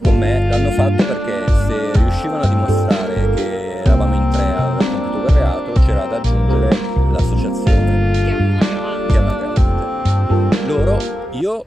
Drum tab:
HH |xxxxxxxx|xxxxxxxx|xxxxxxxx|
SD |--o---o-|--o---o-|--o---o-|
BD |o--oo---|o--oo--o|o--oo---|